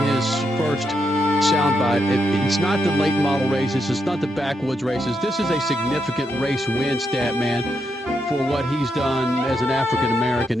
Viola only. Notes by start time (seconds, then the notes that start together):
Already playing: E4
0.35 F4
0.87 A4
1.92 G4
4.95 E4
6.29 G4
8.06 F4
8.49 E4
9.47 A4
10.36 G4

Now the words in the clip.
his first soundbite. It, it's not the late model races. It's not the backwoods races. This is a significant race win stat, man for what he's done as an African American